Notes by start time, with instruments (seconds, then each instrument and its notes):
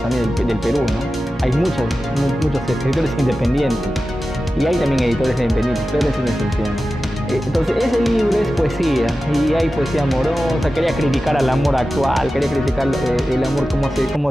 Already playing: analog synth pad F3 A#3 C#4 A#4
0.11 analog synth bass A#1, analog polysynth C#4 F4 A#4 C#5, synth arpeggio sound F4, open hi-hat
0.24 analog synth bass A#1, synth arpeggio sound A#4, closed hi-hat, high conga
0.37 analog synth bass A#1, synth arpeggio sound A#3, kick, closed hi-hat
0.50 analog synth bass G#1, synth arpeggio sound F5, closed hi-hat
0.62 analog synth bass A#1, analog polysynth C#4 F4 A#4 C#5, synth arpeggio sound F4, open hi-hat
0.75 analog synth bass A#1, synth arpeggio sound A#4, closed hi-hat
0.88 analog synth bass A#1, synth arpeggio sound A#3, kick, snare, closed hi-hat
1.01 analog synth bass A#1, synth arpeggio sound F5, closed hi-hat
1.14 analog synth bass A#1, synth arpeggio sound F4, open hi-hat
1.27 analog synth bass A#1, synth arpeggio sound A#4, closed hi-hat
1.39 analog synth bass A#1, synth arpeggio sound A#3, analog polysynth C#4 F4 A#4 C#5, analog synth pad G#4, kick, closed hi-hat
1.52 analog synth bass A#1, synth arpeggio sound F5, closed hi-hat
1.65 analog synth bass G#1, synth arpeggio sound F4, open hi-hat
1.78 analog synth bass A#1, synth arpeggio sound A#4, closed hi-hat
1.91 analog synth bass A#1, synth arpeggio sound A#3, kick, snare, closed hi-hat
2.04 analog synth bass A#1, synth arpeggio sound F5, closed hi-hat
2.16 analog synth bass A#1, analog polysynth C#4 F4 A#4 C#5, synth arpeggio sound F4, open hi-hat
2.29 analog synth bass A#1, synth arpeggio sound A#4, closed hi-hat, high conga
2.42 analog synth bass F1, synth arpeggio sound A#3, kick, closed hi-hat
2.55 analog synth bass F1, synth arpeggio sound F5, closed hi-hat
2.68 analog synth bass F1, analog polysynth C#4 F4 A#4 C#5, synth arpeggio sound F4, open hi-hat, high conga
2.80 analog synth bass F1, synth arpeggio sound A#4, closed hi-hat
2.93 analog synth bass A#1, synth arpeggio sound A#3, kick, snare, closed hi-hat
3.06 analog synth bass A#1, synth arpeggio sound F5, closed hi-hat, high conga
3.19 analog synth bass A#1, synth arpeggio sound F4, open hi-hat, high conga
3.32 analog synth bass A#1, synth arpeggio sound A#4, open hi-hat
3.45 analog synth bass D#1, analog synth pad D#3 F#3 F#4, synth arpeggio sound A#3, analog polysynth D#4 F#4 A#4 D#5, kick, closed hi-hat
3.58 analog synth bass D#1, synth arpeggio sound F#5, closed hi-hat
3.70 analog synth bass D#1, synth arpeggio sound F#4, open hi-hat
3.83 analog synth bass D#1, synth arpeggio sound A#4, closed hi-hat
3.96 analog synth bass D#1, synth arpeggio sound A#3, kick, snare, closed hi-hat
4.09 analog synth bass D#1, synth arpeggio sound F#5, closed hi-hat
4.22 analog synth bass D#1, analog polysynth D#4 F#4 A#4 D#5, synth arpeggio sound F#4, open hi-hat
4.34 analog synth bass D#1, synth arpeggio sound A#4, closed hi-hat, high conga
4.47 analog synth bass D#1, synth arpeggio sound A#3, kick, closed hi-hat
4.60 analog synth bass C#2, synth arpeggio sound F#5, closed hi-hat
4.73 analog synth bass D#1, analog polysynth D#4 F#4 A#4 D#5, synth arpeggio sound F#4, open hi-hat
4.86 analog synth bass D#1, synth arpeggio sound A#4, closed hi-hat
4.98 analog synth bass D#1, synth arpeggio sound A#3, kick, snare, closed hi-hat
5.11 analog synth bass D#1, synth arpeggio sound F#5, closed hi-hat
5.24 analog synth bass D#1, synth arpeggio sound F#4, open hi-hat
5.37 analog synth bass D#1, synth arpeggio sound A#4, closed hi-hat
5.50 analog synth bass G#1, analog synth pad G#3 C4 G#4, synth arpeggio sound G#3, analog polysynth D#4 G#4 C5 D#5, kick, closed hi-hat
5.62 analog synth bass G#1, synth arpeggio sound D#5, closed hi-hat
5.75 analog synth bass F#1, synth arpeggio sound D#4, open hi-hat
5.88 analog synth bass G#1, synth arpeggio sound G#4, closed hi-hat
6.01 analog synth bass G#1, synth arpeggio sound G#3, kick, snare, closed hi-hat
6.13 analog synth bass G#1, synth arpeggio sound D#5, closed hi-hat
6.27 analog synth bass G#1, synth arpeggio sound D#4, analog polysynth D#4 G#4 C5 D#5, open hi-hat
6.39 analog synth bass G#1, synth arpeggio sound G#4, closed hi-hat, high conga
6.52 analog synth bass D#1, synth arpeggio sound G#3, kick, closed hi-hat
6.65 analog synth bass D#1, synth arpeggio sound D#5, closed hi-hat
6.78 analog synth bass D#1, synth arpeggio sound D#4, open hi-hat, high conga
6.91 analog synth bass D#1, synth arpeggio sound G#4, closed hi-hat
7.03 analog synth bass G#1, synth arpeggio sound G#3, kick, snare, closed hi-hat
7.16 analog synth bass G#1, synth arpeggio sound D#5, closed hi-hat, high conga
7.29 analog synth bass G#1, synth arpeggio sound D#4, open hi-hat, high conga
7.42 analog synth bass G#1, synth arpeggio sound G#4, open hi-hat
7.55 analog synth bass A#1, analog synth pad C#3 F3 A#3 F4, synth arpeggio sound A#3, analog polysynth C#4 F4 A#4 C#5, kick, closed hi-hat
7.68 analog synth bass A#1, synth arpeggio sound F5, closed hi-hat
7.80 analog synth bass A#1, synth arpeggio sound F4, open hi-hat
7.93 analog synth bass A#1, synth arpeggio sound C#4, closed hi-hat
8.06 analog synth bass A#1, synth arpeggio sound A#3, kick, snare, closed hi-hat
8.19 analog synth bass A#1, synth arpeggio sound F5, closed hi-hat
8.31 analog synth bass A#1, analog polysynth C#4 F4 A#4 C#5, synth arpeggio sound F4, open hi-hat
8.44 analog synth bass A#1, synth arpeggio sound C#4, closed hi-hat, high conga
8.57 analog synth bass A#1, synth arpeggio sound A#3, kick, closed hi-hat
8.70 analog synth bass G#1, synth arpeggio sound F5, closed hi-hat
8.83 analog synth bass A#1, analog polysynth C#4 F4 A#4 C#5, synth arpeggio sound F4, open hi-hat
8.96 analog synth bass A#1, synth arpeggio sound C#4, closed hi-hat
9.08 analog synth bass A#1, synth arpeggio sound A#3, kick, snare, closed hi-hat
9.21 analog synth bass A#1, synth arpeggio sound F5, closed hi-hat
9.34 analog synth bass A#1, synth arpeggio sound F4, open hi-hat
9.47 analog synth bass A#1, synth arpeggio sound C#4, closed hi-hat
9.60 analog synth bass A#1, synth arpeggio sound A#3, analog polysynth C#4 F4 A#4 C#5, analog synth pad D#4, kick, closed hi-hat
9.72 analog synth bass A#1, synth arpeggio sound F5, closed hi-hat
9.85 analog synth bass G#1, synth arpeggio sound F4, open hi-hat
9.98 analog synth bass A#1, synth arpeggio sound C#4, closed hi-hat
10.11 analog synth bass A#1, synth arpeggio sound A#3, kick, snare, closed hi-hat
10.24 analog synth bass A#1, synth arpeggio sound F5, closed hi-hat
10.37 analog synth bass A#1, analog polysynth C#4 F4 A#4 C#5, synth arpeggio sound F4, open hi-hat
10.49 analog synth bass A#1, synth arpeggio sound C#4, closed hi-hat, high conga
10.62 analog synth bass F1, synth arpeggio sound A#3, kick, closed hi-hat
10.75 analog synth bass F1, synth arpeggio sound F5, closed hi-hat
10.88 analog synth bass F1, analog polysynth C#4 F4 A#4 C#5, synth arpeggio sound F4, open hi-hat, high conga
11.01 analog synth bass F1, synth arpeggio sound C#4, closed hi-hat
11.14 analog synth bass A#1, synth arpeggio sound A#3, kick, snare, closed hi-hat
11.27 analog synth bass A#1, synth arpeggio sound F5, closed hi-hat, high conga
11.40 analog synth bass A#1, synth arpeggio sound F4, open hi-hat, high conga
11.52 analog synth bass A#1, synth arpeggio sound C#4, open hi-hat
11.65 analog synth bass D#1, analog synth pad D#3 F#3 F#4, synth arpeggio sound A#3, analog polysynth D#4 F#4 A#4 D#5, kick, closed hi-hat
11.78 analog synth bass D#1, synth arpeggio sound F#5, closed hi-hat
11.91 analog synth bass D#1, synth arpeggio sound F#4, open hi-hat
12.04 analog synth bass D#1, synth arpeggio sound D#4, closed hi-hat
12.16 analog synth bass D#1, synth arpeggio sound A#3, kick, snare, closed hi-hat
12.29 analog synth bass D#1, synth arpeggio sound F#5, closed hi-hat
12.42 analog synth bass D#1, analog polysynth D#4 F#4 A#4 D#5, synth arpeggio sound F#4, open hi-hat
12.55 analog synth bass D#1, synth arpeggio sound D#4, closed hi-hat, high conga
12.68 analog synth bass D#1, synth arpeggio sound A#3, kick, closed hi-hat
12.80 analog synth bass C#2, synth arpeggio sound F#5, closed hi-hat
12.93 analog synth bass D#1, analog polysynth D#4 F#4 A#4 D#5, synth arpeggio sound F#4, open hi-hat
13.06 analog synth bass D#1, synth arpeggio sound D#4, closed hi-hat
13.19 analog synth bass D#1, synth arpeggio sound A#3, kick, snare, closed hi-hat
13.32 analog synth bass D#1, synth arpeggio sound F#5, closed hi-hat
13.44 analog synth bass D#1, synth arpeggio sound F#4, open hi-hat
13.57 analog synth bass D#1, synth arpeggio sound D#4, closed hi-hat
13.70 analog synth bass G#1, analog synth pad G#3 C4 G#4, synth arpeggio sound G#3, analog polysynth D#4 G#4 C5 D#5, kick, closed hi-hat
13.83 analog synth bass G#1, synth arpeggio sound D#5, closed hi-hat
13.96 analog synth bass F#1, synth arpeggio sound D#4, open hi-hat
14.09 analog synth bass G#1, synth arpeggio sound C4, closed hi-hat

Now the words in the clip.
también del, Perú, ¿no? Hay muchos, muchos escritores independientes y hay también editores independientes, pero ese no es el tema. Eh, entonces, ese libro es poesía, y hay poesía amorosa, quería criticar al amor actual, quería criticar eh, el amor como se, cómo